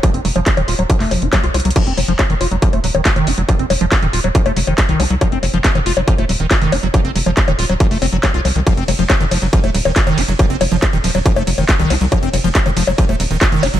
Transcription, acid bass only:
X:1
M:4/4
L:1/16
Q:1/4=139
K:none
V:1 name="Acid bass" clef=bass
F, C _G, F, F _E, F G, F, A, F, F G, F F G, | F, C _G, F, F _E, F G, F, A, G, E, F E, F G, | F, C _G, F, F _E, F G, F, A, G, E, F E, F G, | F, C _G, F, F _E, F G, F, A, G, E, F E, F G, |
F, C _G, F, F _E, F G, F, A, C G, E, F F, E, | F, C _G, F, F _E, F, G, F, A, G, E, F E, F G, | F, C _G, F, F _E, F, G, F, A, G, E, F E, F G, | F, C _G, F, F _E, F, G, F, A, G, E, F E, F G, |]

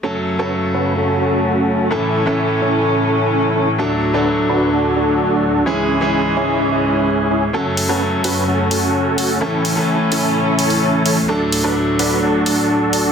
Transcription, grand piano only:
X:1
M:4/4
L:1/16
Q:1/4=128
K:F#m
V:1 name="Grand piano"
[F,A,CA]3 [F,A,CA] z12 | [A,,E,A,CA]3 [A,,E,A,CA] z12 | [F,A,DA]3 [F,A,DA] z12 | [E,G,CG]3 [E,G,CG] z12 |
[F,A,CA]3 [F,A,CA] z12 | [A,,E,A,CA]3 [A,,E,A,CA] z12 | [F,A,DA]3 [F,A,DA] z12 |]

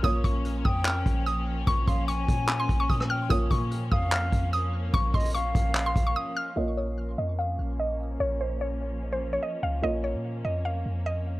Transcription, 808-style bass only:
X:1
M:4/4
L:1/16
Q:1/4=147
K:Bbm
V:1 name="808-style bass" clef=bass
B,,,2 B,,,4 F,,4 B,,,6 | B,,,2 B,,,4 B,,4 B,,,2 B,,4 | B,,,2 B,,4 F,,4 F,,6 | B,,,2 B,,,4 B,,,4 B,,,2 z4 |
B,,,6 F,,4 B,,,6 | B,,,12 z2 D,,2 | B,,,3 B,,3 F,,4 F,,6 |]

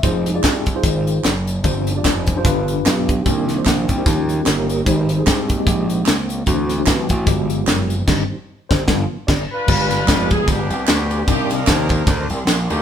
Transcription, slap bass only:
X:1
M:4/4
L:1/8
Q:"Swing" 1/4=149
K:Gphr
V:1 name="Slap bass" clef=bass
F,,,2 C,,2 A,,,2 ^F,,,2 | G,,,2 F,,,2 G,,,2 =B,,,2 | C,,2 B,,, C,, E,,2 G,,,2 | A,,,2 C,,2 B,,,2 _D,,2 |
D,,2 C,, =A,,, G,,,2 ^F,,,2 | G,,, z2 G,,, G,,, z G,,, z | G,,,2 F,,,2 G,,, C,, D,,2 | C,,2 E,,2 D,, C,, B,,, D,, |]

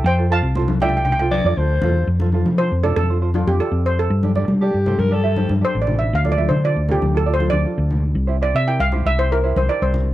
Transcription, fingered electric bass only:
X:1
M:4/4
L:1/16
Q:1/4=118
K:F
V:1 name="Fingered electric bass" clef=bass
F,,3 C,,8 F,, D,,2 E,,2 | F,,3 F,2 F,,2 F,,4 F,, z F,,3 | G,,3 G,2 G,,2 G,,4 G,, z A,,,3 | D,,3 D,2 D,,2 D,,4 D,, z D,,3 |
C,,3 C,2 C,,2 C,,4 C,, z C,,3 |]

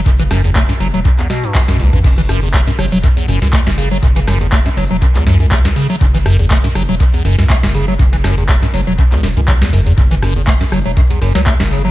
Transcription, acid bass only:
X:1
M:4/4
L:1/16
Q:"Swing 16ths" 1/4=121
K:F#m
V:1 name="Acid bass" clef=bass
F,, E, F,, E,, A, F,, F, F, F,, E,, B,, =G,, F,, F,, F,,, G,, | F,, E, F,, E,, A, F,, F, F, F,, E,, F,, F,, A, F,, C, F, | F,, E, F,, E,, A, F,, F, F, F,, E,, F,, F,, A, F,, C, F, | F,, E, F,, E,, A, F,, F, F, F,, E,, F,, F,, A, F,, C, F, |
F,, E, F,, E,, A, F,, F, F, F,, E,, F,, F,, F, E,, F,, E,, | F,, E, F,, E,, A, F,, F, F, F,, E,, F,, F, A, F,, C, F, |]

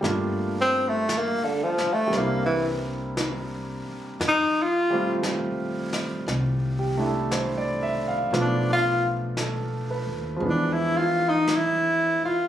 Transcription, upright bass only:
X:1
M:4/4
L:1/8
Q:"Swing" 1/4=58
K:F
V:1 name="Upright bass" clef=bass
G,,,3 z C,,3 z | F,,4 C,,4 | =B,,,3 _E,, =E,,3 z |]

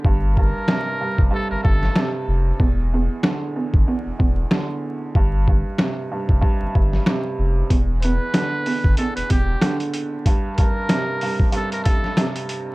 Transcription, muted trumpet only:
X:1
M:4/4
L:1/16
Q:"Swing 16ths" 1/4=94
K:G
V:1 name="Muted trumpet"
z2 _B6 A B A3 z3 | z16 | z16 | z2 B6 A B G3 z3 |
z2 _B6 A B A3 z3 |]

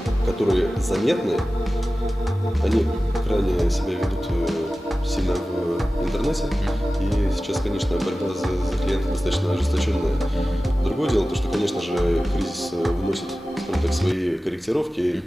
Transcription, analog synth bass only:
X:1
M:4/4
L:1/16
Q:"Swing 16ths" 1/4=68
K:Gm
V:1 name="Analog synth bass" clef=bass
G,,, z4 z G,,, G,,,3 G,, D,,2 G,,,3 | G,,, z4 z G,,, G,,, z2 D,,,3 G,,,3 | G,,, z4 z G,,, G,,,3 G,, D,,2 G,,,3 | G,,, z4 z G,,, G,,, z6 D,, G,, |]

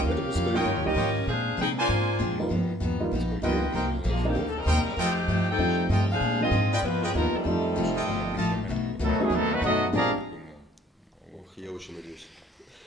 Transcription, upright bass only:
X:1
M:4/4
L:1/8
Q:"Swing" 1/4=194
K:Fdor
V:1 name="Upright bass" clef=bass
E,, z F,,2 (3G,, E,, _D,, A,,2 | B,,2 C,2 A,,2 F,,2 | G,,2 ^D,,2 ^A,,,2 _D,,2 | C,,2 B,,,2 D,,2 E,, z |
F,,2 G,,2 F,,2 G,,2 | B,,2 A,,2 G,,2 ^D,, z | F,,2 F,,,2 G,,,2 =A,,,2 | =B,,,2 _D,, z ^D,,2 ^F,,2 |
B,,, z6 z |]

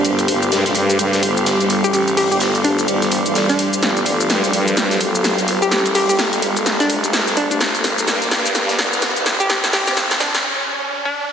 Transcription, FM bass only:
X:1
M:4/4
L:1/16
Q:"Swing 16ths" 1/4=127
K:Gm
V:1 name="FM bass" clef=bass
G,,,2 G,,,2 G,, B,,, G,,2 G,,2 G,,,3 G,,,2 A,,,- | A,,,3 G,,,3 G,,,2 G,,,3 G,,,2 z3 | G,,,2 G,,,2 G,, B,,, G,,2 G,,2 G,,,3 G,,,2 A,,,- | A,,,3 G,,,3 G,,,4 F,,,2 G,,,3 G,,, |
G,,,2 G,,,2 G,, B,,, G,,2 G,,2 G,,,3 G,,,2 A,,,- | A,,,3 G,,,3 G,,,2 z8 |]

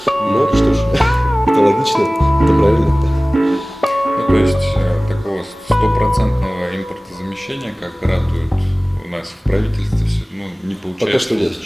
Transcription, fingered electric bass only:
X:1
M:4/4
L:1/16
Q:"Swing 16ths" 1/4=64
K:F#m
V:1 name="Fingered electric bass" clef=bass
z2 A,,,2 B,,,2 z3 C,, D,,2 C,,2 z2 | z2 F,,,2 G,,,2 z2 A,,,2 B,,, z4 z | z2 E,,,2 F,,,2 z2 G,,,2 A,,, z4 z |]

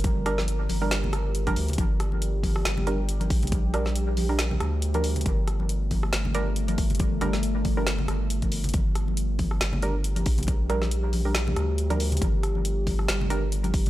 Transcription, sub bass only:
X:1
M:4/4
L:1/8
Q:"Swing 16ths" 1/4=138
K:Gm
V:1 name="Sub bass" clef=bass
G,,,3 G,,,4 D,, | G,,,4 G,,,3 B,,,- | B,,,4- B,,, D,,3 | G,,,4 G,,,3 G,,,- |
G,,,3 G,,,2 G,,,3 | G,,,4 G,,,3 B,,,- | B,,,4- B,,, D,,3 | G,,,4 G,,,3 G,,, |]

